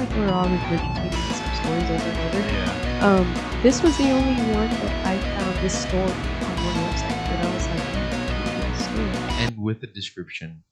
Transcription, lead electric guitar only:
0.29 B5
0.45 A5
0.64 G5
0.79 A5
0.97 E5
1.16 B5
1.33 A5
1.68 F#5
1.83 F#5
2.01 E5
2.19 E5
2.36 C#5
2.53 D#5
2.71 C#5
2.86 D#5
3.87 B5
4.03 G#5
4.38 F#5
4.74 E5
4.93 E5
5.07 C#5
5.24 D#5
5.42 C#5
5.59 D#5
6.58 B5
6.75 A5
7.10 F#5
7.43 E5
7.61 E5
7.77 C#5
7.94 D#5
8.13 C#5
8.30 D#5
9.30 B5

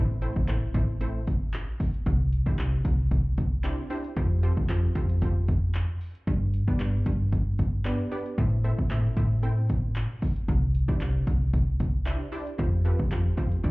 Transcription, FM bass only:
Already playing: A1
0.48 A1
0.74 A1
2.06 C2
2.59 C2
2.85 C2
4.17 F2
4.69 F2
4.95 F2
6.27 G2
6.80 G2
7.06 G2
8.38 A2
8.91 A2
9.17 A2
10.48 C2
11.01 C2
11.27 C2
12.59 F2
13.12 F2
13.38 F2
13.64 D2

